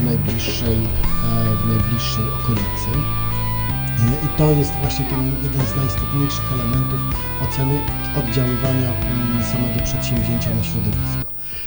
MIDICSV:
0, 0, Header, 1, 5, 480
1, 0, Start_track
1, 0, Key_signature, 1, "minor"
1, 0, Tempo, 761421
1, 647, Time_signature, 4, 2, 24, 8
1, 7075, End_track
2, 0, Start_track
2, 0, Title_t, "Lead electric guitar"
2, 0, Program_c, 0, 29
2, 659, Note_on_c, 0, 74, 82
2, 1587, Note_off_c, 0, 74, 0
2, 1616, Note_on_c, 0, 71, 84
2, 1844, Note_off_c, 0, 71, 0
2, 1856, Note_on_c, 0, 74, 85
2, 2083, Note_off_c, 0, 74, 0
2, 2090, Note_on_c, 0, 71, 94
2, 2321, Note_off_c, 0, 71, 0
2, 2339, Note_on_c, 0, 67, 96
2, 3267, Note_off_c, 0, 67, 0
2, 3530, Note_on_c, 0, 74, 117
2, 4464, Note_off_c, 0, 74, 0
2, 4507, Note_on_c, 0, 71, 88
2, 4730, Note_off_c, 0, 71, 0
2, 4739, Note_on_c, 0, 69, 88
2, 4966, Note_off_c, 0, 69, 0
2, 4973, Note_on_c, 0, 67, 89
2, 5203, Note_off_c, 0, 67, 0
2, 5214, Note_on_c, 0, 64, 100
2, 6628, Note_off_c, 0, 64, 0
2, 7075, End_track
3, 0, Start_track
3, 0, Title_t, "Distorted electric guitar"
3, 0, Program_c, 1, 30
3, 0, Note_on_c, 1, 50, 106
3, 159, Note_off_c, 1, 50, 0
3, 162, Note_on_c, 1, 40, 99
3, 637, Note_off_c, 1, 40, 0
3, 647, Note_on_c, 1, 40, 106
3, 1119, Note_off_c, 1, 40, 0
3, 1127, Note_on_c, 1, 48, 101
3, 1599, Note_off_c, 1, 48, 0
3, 1605, Note_on_c, 1, 43, 102
3, 1838, Note_off_c, 1, 43, 0
3, 1845, Note_on_c, 1, 45, 100
3, 2318, Note_off_c, 1, 45, 0
3, 2326, Note_on_c, 1, 48, 90
3, 2558, Note_off_c, 1, 48, 0
3, 2566, Note_on_c, 1, 40, 120
3, 3038, Note_off_c, 1, 40, 0
3, 3053, Note_on_c, 1, 48, 104
3, 3522, Note_off_c, 1, 48, 0
3, 3529, Note_on_c, 1, 43, 99
3, 3760, Note_off_c, 1, 43, 0
3, 3768, Note_on_c, 1, 45, 102
3, 4240, Note_off_c, 1, 45, 0
3, 4242, Note_on_c, 1, 48, 90
3, 4477, Note_off_c, 1, 48, 0
3, 4483, Note_on_c, 1, 40, 119
3, 4958, Note_off_c, 1, 40, 0
3, 4961, Note_on_c, 1, 48, 92
3, 5437, Note_off_c, 1, 48, 0
3, 5443, Note_on_c, 1, 43, 99
3, 5677, Note_on_c, 1, 45, 103
3, 5678, Note_off_c, 1, 43, 0
3, 6156, Note_off_c, 1, 45, 0
3, 6166, Note_on_c, 1, 48, 91
3, 6401, Note_off_c, 1, 48, 0
3, 6407, Note_on_c, 1, 40, 118
3, 6882, Note_off_c, 1, 40, 0
3, 6885, Note_on_c, 1, 48, 94
3, 7075, Note_off_c, 1, 48, 0
3, 7075, End_track
4, 0, Start_track
4, 0, Title_t, "Fingered electric bass"
4, 0, Program_c, 2, 33
4, 0, Note_on_c, 2, 38, 105
4, 142, Note_off_c, 2, 38, 0
4, 175, Note_on_c, 2, 28, 107
4, 625, Note_off_c, 2, 28, 0
4, 657, Note_on_c, 2, 28, 102
4, 1106, Note_off_c, 2, 28, 0
4, 1135, Note_on_c, 2, 36, 78
4, 1585, Note_off_c, 2, 36, 0
4, 1613, Note_on_c, 2, 31, 86
4, 1833, Note_off_c, 2, 31, 0
4, 1854, Note_on_c, 2, 33, 98
4, 2305, Note_off_c, 2, 33, 0
4, 2330, Note_on_c, 2, 36, 94
4, 2551, Note_off_c, 2, 36, 0
4, 2569, Note_on_c, 2, 28, 92
4, 3022, Note_off_c, 2, 28, 0
4, 3047, Note_on_c, 2, 36, 88
4, 3501, Note_off_c, 2, 36, 0
4, 3524, Note_on_c, 2, 31, 84
4, 3748, Note_off_c, 2, 31, 0
4, 3769, Note_on_c, 2, 33, 100
4, 4223, Note_off_c, 2, 33, 0
4, 4246, Note_on_c, 2, 36, 109
4, 4470, Note_off_c, 2, 36, 0
4, 4484, Note_on_c, 2, 28, 99
4, 4940, Note_off_c, 2, 28, 0
4, 4967, Note_on_c, 2, 36, 82
4, 5423, Note_off_c, 2, 36, 0
4, 5443, Note_on_c, 2, 31, 98
4, 5669, Note_off_c, 2, 31, 0
4, 5690, Note_on_c, 2, 33, 99
4, 6145, Note_off_c, 2, 33, 0
4, 6169, Note_on_c, 2, 36, 100
4, 6392, Note_off_c, 2, 36, 0
4, 6410, Note_on_c, 2, 28, 95
4, 6866, Note_off_c, 2, 28, 0
4, 6888, Note_on_c, 2, 36, 84
4, 7075, Note_off_c, 2, 36, 0
4, 7075, End_track
5, 0, Start_track
5, 0, Title_t, "Drums"
5, 177, Note_on_c, 9, 38, 98
5, 240, Note_off_c, 9, 38, 0
5, 301, Note_on_c, 9, 38, 90
5, 364, Note_off_c, 9, 38, 0
5, 416, Note_on_c, 9, 43, 109
5, 479, Note_off_c, 9, 43, 0
5, 537, Note_on_c, 9, 43, 92
5, 600, Note_off_c, 9, 43, 0
5, 652, Note_on_c, 9, 49, 123
5, 654, Note_on_c, 9, 36, 102
5, 715, Note_off_c, 9, 49, 0
5, 717, Note_off_c, 9, 36, 0
5, 1134, Note_on_c, 9, 36, 94
5, 1138, Note_on_c, 9, 46, 52
5, 1197, Note_off_c, 9, 36, 0
5, 1201, Note_off_c, 9, 46, 0
5, 1505, Note_on_c, 9, 38, 31
5, 1568, Note_off_c, 9, 38, 0
5, 1613, Note_on_c, 9, 46, 61
5, 1620, Note_on_c, 9, 38, 107
5, 1676, Note_off_c, 9, 46, 0
5, 1683, Note_off_c, 9, 38, 0
5, 1852, Note_on_c, 9, 36, 108
5, 1915, Note_off_c, 9, 36, 0
5, 2091, Note_on_c, 9, 46, 62
5, 2154, Note_off_c, 9, 46, 0
5, 2331, Note_on_c, 9, 36, 103
5, 2394, Note_off_c, 9, 36, 0
5, 2570, Note_on_c, 9, 46, 57
5, 2571, Note_on_c, 9, 36, 99
5, 2633, Note_off_c, 9, 46, 0
5, 2634, Note_off_c, 9, 36, 0
5, 3048, Note_on_c, 9, 36, 97
5, 3048, Note_on_c, 9, 46, 59
5, 3111, Note_off_c, 9, 36, 0
5, 3111, Note_off_c, 9, 46, 0
5, 3524, Note_on_c, 9, 46, 61
5, 3532, Note_on_c, 9, 38, 106
5, 3587, Note_off_c, 9, 46, 0
5, 3595, Note_off_c, 9, 38, 0
5, 3768, Note_on_c, 9, 36, 112
5, 3831, Note_off_c, 9, 36, 0
5, 4007, Note_on_c, 9, 46, 64
5, 4070, Note_off_c, 9, 46, 0
5, 4245, Note_on_c, 9, 36, 119
5, 4308, Note_off_c, 9, 36, 0
5, 4485, Note_on_c, 9, 36, 112
5, 4485, Note_on_c, 9, 46, 60
5, 4548, Note_off_c, 9, 36, 0
5, 4548, Note_off_c, 9, 46, 0
5, 4967, Note_on_c, 9, 36, 108
5, 4967, Note_on_c, 9, 46, 61
5, 5030, Note_off_c, 9, 36, 0
5, 5030, Note_off_c, 9, 46, 0
5, 5331, Note_on_c, 9, 38, 35
5, 5394, Note_off_c, 9, 38, 0
5, 5445, Note_on_c, 9, 46, 54
5, 5453, Note_on_c, 9, 38, 113
5, 5508, Note_off_c, 9, 46, 0
5, 5516, Note_off_c, 9, 38, 0
5, 5687, Note_on_c, 9, 36, 110
5, 5750, Note_off_c, 9, 36, 0
5, 5930, Note_on_c, 9, 46, 64
5, 5993, Note_off_c, 9, 46, 0
5, 6169, Note_on_c, 9, 36, 111
5, 6232, Note_off_c, 9, 36, 0
5, 6407, Note_on_c, 9, 46, 59
5, 6409, Note_on_c, 9, 36, 116
5, 6470, Note_off_c, 9, 46, 0
5, 6472, Note_off_c, 9, 36, 0
5, 6887, Note_on_c, 9, 46, 59
5, 6889, Note_on_c, 9, 36, 100
5, 6950, Note_off_c, 9, 46, 0
5, 6952, Note_off_c, 9, 36, 0
5, 7075, End_track
0, 0, End_of_file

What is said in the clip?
najbliższej, w najbliższej okolicy. I to jest właśnie ten jeden z najistotniejszych elementów oceny oddziaływania mm, samego przedsięwzięcia na środowisko.